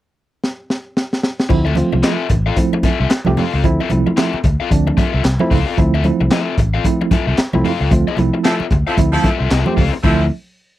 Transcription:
0.44 snare
0.70 snare
0.97 snare
1.13 snare
1.23 snare
1.40 snare
1.49 D2 F3 A3 C4 E4, muted overdriven electric guitar stroke, kick, crash, muted conga
1.65 C4 F4 A4 E5, muted conga
1.75 F3 A3 C4 F4, muted overdriven electric guitar stroke, closed hi-hat, high conga
1.92 C2, muted overdriven electric guitar stroke, high conga
2.03 C4 F4 A4 E5, snare, clap, closed hi-hat
2.29 A1, muted overdriven electric guitar stroke, kick, closed hi-hat, low conga
2.46 C4 F4 A4 F5
2.56 F3 A3 C4 E4, muted overdriven electric guitar stroke, kick, closed hi-hat, muted conga
2.73 muted overdriven electric guitar stroke, muted conga
2.83 C4 F4 A4 E5, muted fingered electric bass stroke, kick, closed hi-hat, high conga
3.00 C2 C4 F4 A4 E5
3.10 muted overdriven electric guitar stroke, snare, clap, closed hi-hat, muted conga
3.25 C2 F3 A3 C4 G4, muted overdriven electric guitar stroke, high conga
3.37 C4 F4 A4 F5, open hi-hat, low conga
3.54 C#2 C4 F4 A4 F5
3.64 D2 F3 A3 C4 E4, muted overdriven electric guitar stroke, kick, closed hi-hat
3.81 C4 F4 A4 E5, muted conga
3.90 C2 F3 A3 C4 E4, muted overdriven electric guitar stroke, closed hi-hat, high conga
4.07 muted overdriven electric guitar stroke, high conga
4.17 C4 F4 A4 E5, snare, clap, closed hi-hat, muted conga
4.33 muted fingered electric bass stroke, muted conga
4.44 D2, muted overdriven electric guitar stroke, kick, closed hi-hat, low conga
4.60 C4 F4 A4 F5
4.70 D2 F3 A3 C4 D4, muted overdriven electric guitar stroke, kick, closed hi-hat
4.87 muted overdriven electric guitar stroke, muted conga
4.97 C4 F4 A4 E5, kick, closed hi-hat, high conga
5.13 C2 C4 F4 A4 E5
5.24 C2, muted overdriven electric guitar stroke, snare, clap, closed hi-hat, muted conga
5.39 F3 A3 C4 E4, muted overdriven electric guitar stroke, muted conga, high conga
5.51 C#2 C4 F4 A4 F5, kick, open hi-hat, low conga
5.66 C4 F4 A4 F5
5.77 D2 F3 A3 C4 E4, muted overdriven electric guitar stroke, kick, closed hi-hat
5.94 C4 F4 A4 E5, muted conga
6.04 F3 A3 C4 E4, muted overdriven electric guitar stroke, closed hi-hat, high conga
6.21 C2, muted overdriven electric guitar stroke, high conga
6.30 C4 F4 A4 E5, snare, clap, closed hi-hat
6.58 A1, muted overdriven electric guitar stroke, kick, closed hi-hat, low conga
6.74 C4 F4 A4 F5
6.84 F3 A3 C4 E4, muted overdriven electric guitar stroke, kick, closed hi-hat, muted conga
7.01 muted overdriven electric guitar stroke, muted conga
7.11 C4 F4 A4 E5, muted fingered electric bass stroke, kick, closed hi-hat, high conga
7.27 C2 C4 F4 A4 E5
7.38 muted overdriven electric guitar stroke, snare, clap, closed hi-hat, muted conga
7.53 C2 F3 A3 C4 E4, muted overdriven electric guitar stroke, high conga
7.65 C4 F4 A4 F5, open hi-hat, low conga
7.81 C#2 C4 F4 A4 F5
7.91 D2 F3 A3 C4 F4, muted overdriven electric guitar stroke, kick, closed hi-hat, muted conga
8.08 C4 F4 A4 E5, muted conga
8.17 C2 F3 A3 C4 E4, muted overdriven electric guitar stroke, closed hi-hat, high conga
8.34 muted overdriven electric guitar stroke
8.44 F3 C4 E4 F4 A4 E5, snare, clap, closed hi-hat
8.60 muted fingered electric bass stroke, muted conga
8.71 D2, muted overdriven electric guitar stroke, kick, closed hi-hat, low conga
8.86 F3 C4 E4 F4 A4 F5
8.97 D2 F3 A3 C4 E4, muted overdriven electric guitar stroke, kick, closed hi-hat, muted conga
9.12 F3 E4 A4, muted overdriven electric guitar stroke
9.24 C4 F4 A4 E5, kick, closed hi-hat, high conga
9.39 C2 C4 F4 A4 E5
9.50 C2 C4 F4 A4 E5, snare, clap, closed hi-hat
9.66 F3 A3 C4 G4, muted overdriven electric guitar stroke, muted conga, high conga
9.76 C#2 C4 F4 A4 F5, kick, open hi-hat, low conga
9.93 muted overdriven electric guitar stroke
10.03 D2 F3 A3 C4 E4 F4 A4 E5, kick, crash, high conga

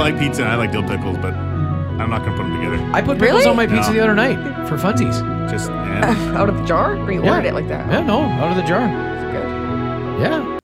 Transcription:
Already playing: F#1 F#2 E3 F#3 B3 F#4 B4 F#5
0.00 E3 D#4
0.37 F#2 C#4
0.57 G#4 G#5
0.75 F#3 B3 A4 A5
0.94 G#4 G#5
1.13 C#4 F#4 B4 F#5
1.33 E4 E5
1.52 B3 D#4 E4 D#5
1.70 C#4 C#5
1.89 E1 E2 B3 E4 F#4 B4
2.27 B2
2.66 F#4 G#4 B4
3.05 E4 F#4
3.44 E2 E4 F#4 F#5
3.84 B2
4.19 F#4 B4
4.56 E4 E5
4.91 A1 A2 E4 F#4
5.28 E3 E4
5.47 F#4 F#5
5.64 D#4 A4 B4 D#5
5.84 E4 E5
6.01 E4 D#5
6.38 A2 C#4 C#5
6.74 E3
7.11 A4 B4
7.48 E4 F#4
7.82 E1 E2 B3 E4 F#4 G#4 G#5
8.21 B2
8.58 F#4 G#4 B4
8.94 E4 F#4 A4 F#5
9.31 E2 E4 B4 E5
9.68 B2 G#4
10.05 C#4 F#4 B4 C#5
10.44 E4

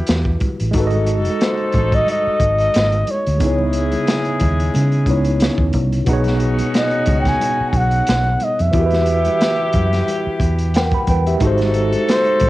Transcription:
Already playing: E3 B3 E4 F#4 G4 B4
0.07 E2, snare, closed hi-hat, muted conga
0.25 kick
0.40 kick, closed hi-hat, high conga
0.60 A1, closed hi-hat
0.71 G#1 G#3 D#4 F#4 A4, kick, closed hi-hat, low conga
0.76 F#4 A4
0.80 B4
0.87 D#5, closed hi-hat
0.92 high conga
1.06 closed hi-hat, muted conga
1.25 closed hi-hat, high conga
1.41 C5, snare, closed hi-hat, muted conga
1.57 closed hi-hat
1.72 A1, kick, closed hi-hat, muted conga, high conga, low conga
1.92 D#5, kick, closed hi-hat
2.07 D#5, closed hi-hat, muted conga, high conga
2.27 muted fingered electric bass stroke
2.40 G#1, kick, closed hi-hat, muted conga
2.58 closed hi-hat
2.74 G#1, snare, closed hi-hat, muted conga
2.92 closed hi-hat
3.07 C#5, closed hi-hat, high conga
3.26 D2, closed hi-hat
3.38 C#2 C#3 G#3 B3 E4 G#4, kick, closed hi-hat, low conga
3.42 D#4 E4
3.46 C#5
3.58 high conga
3.73 closed hi-hat, muted conga
3.92 closed hi-hat, high conga
4.07 snare, closed hi-hat, muted conga
4.25 closed hi-hat
4.39 D#2, kick, closed hi-hat, high conga, low conga
4.60 closed hi-hat
4.74 C#3, closed hi-hat, muted conga, high conga
4.92 closed hi-hat
5.06 C#2 B3 C#4 D#4 E4, kick, closed hi-hat
5.11 C#5
5.25 closed hi-hat
5.40 snare, closed hi-hat
5.58 D#2, kick
5.73 C2, kick, closed hi-hat, muted conga, high conga
5.93 closed hi-hat
6.05 B1 B2 B3 C#4 D#4 F#4, kick, closed hi-hat, muted conga, low conga
6.09 D#4 G#4
6.13 C#5
6.24 snare, closed hi-hat, high conga
6.40 closed hi-hat, muted conga
6.58 closed hi-hat, high conga
6.74 D#5, snare, closed hi-hat
6.91 closed hi-hat
7.06 C#2, kick, closed hi-hat, muted conga, high conga, low conga
7.20 G5
7.25 G#5, kick, snare, closed hi-hat
7.40 closed hi-hat, high conga
7.61 muted fingered electric bass stroke
7.70 B1 G#5, kick, closed hi-hat
7.77 F#5
7.91 closed hi-hat
8.07 B1, snare, closed hi-hat, muted conga
8.40 D#5, closed hi-hat, high conga
8.59 F2 E5, closed hi-hat
8.71 E2 E3 B3 E4 G4, kick, closed hi-hat, low conga
8.75 F#4 G4
8.80 A#4
8.86 B4
8.91 snare, closed hi-hat, high conga
9.06 closed hi-hat, muted conga
9.25 closed hi-hat, high conga
9.41 snare, closed hi-hat, muted conga
9.73 F#2, kick, closed hi-hat, muted conga, high conga, low conga
9.93 snare, closed hi-hat
10.07 closed hi-hat, high conga
10.27 muted fingered electric bass stroke
10.40 E2, kick, closed hi-hat, muted conga
10.59 closed hi-hat
10.74 A#4 F#5 G5, snare, closed hi-hat, muted conga
10.92 B5, kick, closed hi-hat
11.07 E2 B4 G5, kick, closed hi-hat, muted conga, high conga
11.27 G4 E5, closed hi-hat
11.38 G#1 G#3 D#4 F#4 A4, kick, closed hi-hat, low conga
11.44 A4 C5
11.57 snare, closed hi-hat, high conga
11.74 closed hi-hat, muted conga
11.92 closed hi-hat, high conga
12.07 C5, snare, closed hi-hat, muted conga
12.25 closed hi-hat
12.39 A1, kick, closed hi-hat, muted conga, high conga, low conga

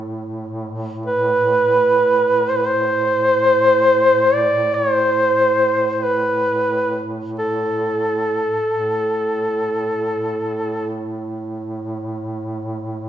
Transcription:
Already playing: A2
1.06 B4
2.50 C5
2.57 B4
2.67 C5
4.33 D5
4.74 C#5
4.92 C5
5.93 C5
6.04 B4
7.38 A4
8.69 A2

